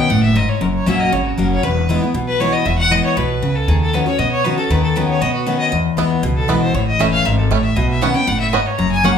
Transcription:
Already playing: fiddle G5
0.10 upright bass F#1, steel-string acoustic guitar A2, fiddle F#5
0.23 fiddle E5
0.36 steel-string acoustic guitar G#2, fiddle D#5
0.49 fiddle C#5
0.61 upright bass F#1, steel-string acoustic guitar F#2, fiddle A#4
0.74 fiddle C#5
0.86 upright bass A#1, steel-string acoustic guitar F#3 A#3 C#4 F#4, fiddle E5
1.00 fiddle D#5
1.12 upright bass G#1, steel-string acoustic guitar C#3, fiddle C#5
1.26 fiddle F#4
1.38 upright bass F#1, steel-string acoustic guitar F#3 A#3 C#4 F#4, fiddle A#4
1.51 fiddle C#5
1.63 upright bass E1, steel-string acoustic guitar E2, fiddle B4
1.89 steel-string acoustic guitar E3 G#3 B3 E4
2.02 steel-string acoustic guitar B3 E4
2.14 upright bass B1, steel-string acoustic guitar B2
2.27 fiddle B4
2.40 steel-string acoustic guitar E3 G#3 B3 E4, fiddle C#5
2.53 fiddle D#5
2.65 upright bass E1, steel-string acoustic guitar E2, fiddle E5
2.78 fiddle F#5
2.90 steel-string acoustic guitar E3 G#3 B3 E4, fiddle D#5
3.04 fiddle C#5
3.17 upright bass B1, steel-string acoustic guitar B2, fiddle B4
3.42 upright bass C#2, steel-string acoustic guitar C#3
3.55 fiddle A4
3.68 upright bass D#2, steel-string acoustic guitar D#3, fiddle G#4
3.81 fiddle A4
3.93 steel-string acoustic guitar D#3 B3 C#4 F#4, fiddle B4
4.06 steel-string acoustic guitar C#4 F#4, fiddle C#5
4.18 upright bass B2, steel-string acoustic guitar B3, fiddle D#5
4.31 fiddle C#5
4.44 steel-string acoustic guitar D#3 B3 C#4 F#4, fiddle B4
4.57 steel-string acoustic guitar C#4 F#4, fiddle A4
4.70 upright bass D#2, steel-string acoustic guitar D#3, fiddle B4
4.83 fiddle A4
4.96 steel-string acoustic guitar D#3 B3 C#4 F#4, fiddle B4
5.09 fiddle C#5
5.21 upright bass B2, steel-string acoustic guitar B3, fiddle D#5
5.34 fiddle F#4
5.46 steel-string acoustic guitar D#3 B3 C#4 F#4, fiddle B4
5.59 fiddle D#5
5.72 steel-string acoustic guitar E2, upright bass E2
5.97 upright bass D#2, steel-string acoustic guitar E3 G#3 B3 E4, five-string banjo B3 E4
6.23 upright bass C#2, steel-string acoustic guitar B2
6.36 fiddle A4
6.48 upright bass B1, steel-string acoustic guitar E3 G#3 B3 E4, five-string banjo B3 E4, fiddle B4
6.62 fiddle C5
6.74 upright bass A1, steel-string acoustic guitar A2, fiddle C#5
6.87 fiddle D#5
6.99 upright bass F#1, steel-string acoustic guitar E3 A3 C#4 E4, five-string banjo A3 C#4 E4, fiddle E5
7.13 fiddle F5
7.25 upright bass G#1, steel-string acoustic guitar G#2, fiddle E5
7.38 fiddle A4
7.50 upright bass A1, steel-string acoustic guitar A2, five-string banjo A3 C#4 E4, fiddle C#5
7.63 fiddle E5
7.76 upright bass B1, steel-string acoustic guitar B2, fiddle D#5
7.89 fiddle E5
8.01 steel-string acoustic guitar B2 D#3 B3 C#4, five-string banjo B3 C#4 F#4, fiddle F#5
8.14 steel-string acoustic guitar B3 C#4, fiddle G5
8.27 upright bass F#1, steel-string acoustic guitar A2, fiddle F#5
8.40 fiddle E5
8.53 steel-string acoustic guitar G#2, five-string banjo B3 C#4 F#4, fiddle D#5
8.66 fiddle C#5
8.79 upright bass F#1, steel-string acoustic guitar F#2, fiddle A#5
8.92 fiddle G#5
9.04 steel-string acoustic guitar F#3 A#3 C#4 F#4, five-string banjo A#3 C#4 F#4, fiddle F#5

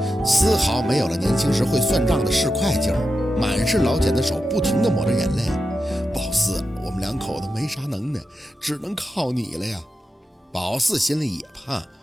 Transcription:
Already playing: upright bass G2, nylon-string guitar G2 A3 E4 G4, grand piano C4 G4 A4 E5, trombone E4
0.00 vibraphone F#5
0.19 upright bass B1, vibraphone G5
0.38 upright bass E2, nylon-string guitar E3 B3 D4, grand piano D4 G4 B4, trombone D4
0.42 nylon-string guitar G4, grand piano E5
0.62 upright bass E2
0.82 nylon-string guitar B3 D4 G4, trombone E4
1.22 upright bass A1, nylon-string guitar A2 G3 C#4, grand piano C#4 G4, trombone A4
1.26 nylon-string guitar E4, grand piano A4 E5
1.46 nylon-string guitar G3 C#4 E4
1.67 trombone G4, vibraphone E5
1.88 upright bass A1, nylon-string guitar A3 C#4 F#4, vibraphone C#5
2.06 upright bass D2, nylon-string guitar D3, trombone F#4, grand piano F#4 C#5
2.10 grand piano D4 A4
2.30 upright bass D2, vibraphone E5
2.68 vibraphone E5
2.73 nylon-string guitar A3 D#4, vibraphone D5
2.91 upright bass B1, nylon-string guitar B2, grand piano C4 A4 B4, trombone D#4
2.96 vibraphone C5, grand piano D#5
3.18 vibraphone B4
3.36 nylon-string guitar A3 C4 D#4
3.57 upright bass B1, vibraphone E5
3.76 upright bass E2, nylon-string guitar E3 B3 D4 G4, grand piano D4 G4 B4, trombone E4
3.81 grand piano E5
3.99 upright bass E2, nylon-string guitar B3 D4 G4
4.22 vibraphone D5
4.43 vibraphone C#5
4.59 upright bass A1, nylon-string guitar A2 G3, grand piano C#4 A4, trombone E4
4.63 nylon-string guitar B3 C#4, grand piano B4 G5
5.05 nylon-string guitar G3 B3 C#4
5.26 upright bass C#2
5.45 upright bass D2, nylon-string guitar D3 F#3 B3, grand piano D4 F#4 B4
5.49 nylon-string guitar E4, grand piano E5, vibraphone F#5
5.71 vibraphone D5
5.90 nylon-string guitar F#3 B3 E4
6.11 upright bass A1, vibraphone E5
6.32 upright bass A1, nylon-string guitar A2
6.53 upright bass A1, nylon-string guitar F#3 B3 E4
6.76 vibraphone F#5
7.14 upright bass A1, nylon-string guitar A2 G3 D4, grand piano D4 G4 A4
7.18 nylon-string guitar E4, grand piano E5, vibraphone G5
7.59 nylon-string guitar G3 D4 E4, vibraphone E5
7.80 upright bass E2, vibraphone D5
8.01 upright bass E2, nylon-string guitar E3
8.21 upright bass E2, nylon-string guitar G3 D4 E4, grand piano D4 G4 A4 E5

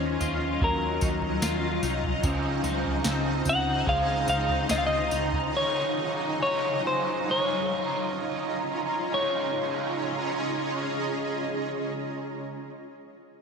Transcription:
Already playing: picked electric bass D#2, clean electric guitar D#3 C#4 D#4 C5, ambient pad F#3 C#4 F4 D#5
0.20 picked electric bass D#2, clean electric guitar F4, floor tom, tambourine
0.61 picked electric bass D#2, clean electric guitar F#3 A#4, kick, floor tom
1.01 picked electric bass D#2, clean electric guitar D#4, kick, tambourine
1.22 floor tom
1.42 picked electric bass D#2, clean electric guitar F4, snare, tambourine
1.83 picked electric bass C2, clean electric guitar D#4, tambourine
2.04 floor tom
2.23 picked electric bass C#2, ambient pad C#3 D#4 C5, overdriven electric guitar C#3 F3 C4 D#4 F4, clean electric guitar C#3, kick, floor tom, tambourine
2.63 picked electric bass C#2, clean electric guitar D#4, tambourine
2.85 floor tom
3.04 picked electric bass C#2, overdriven electric guitar F3 C4 D#4, clean electric guitar C4, snare, tambourine
3.45 picked electric bass C#2, clean electric guitar F#5, floor tom, tambourine
3.86 picked electric bass C#2, overdriven electric guitar C#3 F3 C4 D#4 F4, clean electric guitar G#3 F5, kick, floor tom
4.27 picked electric bass C#2, overdriven electric guitar C4 D#4 F4, clean electric guitar D#4 F5, tambourine
4.49 floor tom
4.69 picked electric bass C#2, clean electric guitar F4 D#5, snare, tambourine
4.78 clean electric guitar F5
4.86 clean electric guitar D#5
5.11 picked electric bass C#2, clean electric guitar D#4, tambourine
5.33 floor tom
5.53 overdriven electric guitar D#3 F#3 C#4 D#4 F4, ambient pad F#3, clean electric guitar C#5
6.39 overdriven electric guitar F#3 C#4 D#4 F4, clean electric guitar C#5
6.87 clean electric guitar C5
7.28 overdriven electric guitar C#3 G#3 D#4 F4, ambient pad C#4 F4 C#5, clean electric guitar C#5
7.73 overdriven electric guitar D#4 F4
9.11 overdriven electric guitar C#3 G#3, ambient pad C#4 F4 G#4 C#5 D#5, clean electric guitar C#5
9.17 overdriven electric guitar D#4 F4

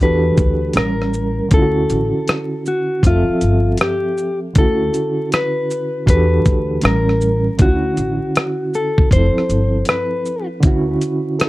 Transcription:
0.00 upright bass E2, reed electric piano E3 D4 F#4 G4 A4, clean electric guitar B4, closed hi-hat
0.37 upright bass D2, kick, closed hi-hat, shaker
0.73 upright bass A1, reed electric piano A2 G3 C#4 A#4, cross-stick, closed hi-hat
0.78 clean electric guitar A#4
1.02 cross-stick
1.14 shaker
1.49 upright bass D2, reed electric piano D3 C#4, kick, closed hi-hat
1.53 reed electric piano E4 F4, clean electric guitar A4
1.62 reed electric piano F#4
1.90 upright bass A1, closed hi-hat, shaker
2.27 cross-stick, closed hi-hat
2.66 clean electric guitar F#4, shaker
3.03 upright bass F1, reed electric piano F3 C4, clean electric guitar F4, kick, closed hi-hat
3.08 reed electric piano A4 E5
3.28 muted upright bass stroke
3.41 upright bass G1, closed hi-hat, shaker
3.77 cross-stick, closed hi-hat
3.82 clean electric guitar G4
4.18 shaker
4.54 upright bass D2, reed electric piano D3 C#4, kick, closed hi-hat
4.58 reed electric piano E4 F#4, clean electric guitar A4
4.94 closed hi-hat, shaker
5.32 clean electric guitar B4, cross-stick, closed hi-hat
5.71 shaker
6.06 upright bass E2, reed electric piano E3 D4 F#4 G4 A4, clean electric guitar B4, kick, closed hi-hat
6.46 upright bass D2, kick, closed hi-hat, shaker
6.81 upright bass A1, reed electric piano A2 G3 C#4 A#4, closed hi-hat
6.85 clean electric guitar A#4, cross-stick
7.09 cross-stick
7.21 shaker
7.58 upright bass D2, reed electric piano D3 C#4, clean electric guitar F#4, kick, closed hi-hat
7.62 reed electric piano E4 F4
7.71 reed electric piano F#4
7.97 upright bass A1, closed hi-hat, shaker
8.36 cross-stick, closed hi-hat
8.74 clean electric guitar A4, shaker
8.98 kick
9.11 upright bass F1, reed electric piano F3 C4, clean electric guitar C5, kick, closed hi-hat
9.16 reed electric piano E4 A4
9.35 muted upright bass stroke, cross-stick
9.49 upright bass G1, closed hi-hat, shaker
9.85 cross-stick, closed hi-hat
9.90 clean electric guitar B4
10.26 shaker
10.60 upright bass D2, reed electric piano D3 C#4, kick, closed hi-hat
10.65 reed electric piano E4 F#4
11.01 closed hi-hat, shaker
11.39 reed electric piano E4 A4, cross-stick, closed hi-hat

